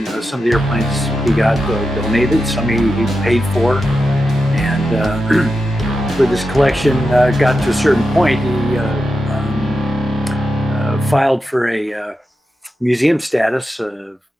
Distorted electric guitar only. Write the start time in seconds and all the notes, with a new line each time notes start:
0.52 C#2
1.27 D2
1.56 C#2
2.79 G2
3.82 C#2
4.58 E2
5.04 A2
5.81 C#2
6.08 F#2
6.55 C#2
6.69 E2
6.84 D2
7.30 C#2
7.58 C#2 G#2
7.62 C#3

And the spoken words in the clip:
You know, some of the airplanes he got uh, donated, some he, he paid for, and uh, with his collection got to a certain point, he um, filed for a museum status,